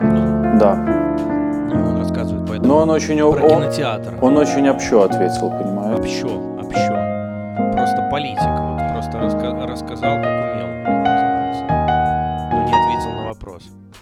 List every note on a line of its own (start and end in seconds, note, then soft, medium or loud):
0.01 1.70 D2 medium
0.01 0.88 F3 medium
0.01 0.46 A3 medium
0.43 0.89 F4 medium
0.87 1.72 F3 soft
0.87 1.72 A3 soft
0.87 1.28 D4 soft
0.87 1.32 E4 medium
1.30 1.70 D4 medium
1.72 3.42 F2 medium
1.72 2.59 A3 soft
1.72 2.55 D#4 medium
2.60 3.43 F3 soft
2.60 3.43 A3 soft
2.60 3.43 D#4 soft
3.43 5.07 A#2 soft
3.43 5.07 A#4 soft
3.43 3.66 D#5 medium
3.64 4.29 C#5 medium
4.26 4.94 F3 soft
4.26 4.95 A#3 soft
4.26 4.95 C#4 soft
4.26 4.42 D#5 medium
4.40 4.48 F#5 soft
4.49 5.12 F5 medium
5.10 6.71 A#2 medium
5.10 5.90 C#5 soft
5.10 5.53 F#5 medium
5.51 5.94 D#5 medium
5.92 6.58 F#3 soft
5.92 6.59 C#4 soft
5.92 6.59 D#4 soft
5.92 6.50 C#5 medium
6.74 8.35 G#2 soft
6.74 8.35 C5 soft
6.74 6.96 F5 medium
6.95 7.53 D#5 medium
7.56 8.23 G#3 soft
7.56 8.23 A#3 soft
7.56 8.24 C4 soft
7.56 7.76 F5 medium
7.77 8.35 F#5 medium
8.37 10.00 D#2 medium
8.37 9.17 D#5 soft
8.37 8.76 G#5 medium
8.78 9.17 F5 medium
9.19 9.87 G#3 soft
9.19 9.88 A#3 soft
9.19 9.88 D#4 soft
9.19 9.78 D#5 medium
10.03 11.65 A#2 medium
10.03 11.64 C#5 medium
10.03 10.25 F5 medium
10.23 10.88 D#5 medium
10.85 11.52 G#3 soft
10.85 11.53 A#3 soft
10.85 11.53 C#4 soft
10.85 11.07 F5 medium
11.05 11.69 F#5 medium
11.69 13.30 D#2 medium
11.69 13.30 D#5 medium
11.69 11.90 G#5 medium
11.88 12.53 F#5 medium
12.51 13.19 F#3 soft
12.51 13.19 A#3 soft
12.51 13.19 D#4 soft
12.51 12.73 G#5 medium
12.73 13.30 A#5 loud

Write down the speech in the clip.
Ну. Да. И он рассказывает Но поэтому он очень, про он, кинотеатр. он очень общо ответил, понимаешь? Общо, общо. Просто политик. Вот просто раска- рассказал, как умел, блядь, называется. Но не ответил на вопрос.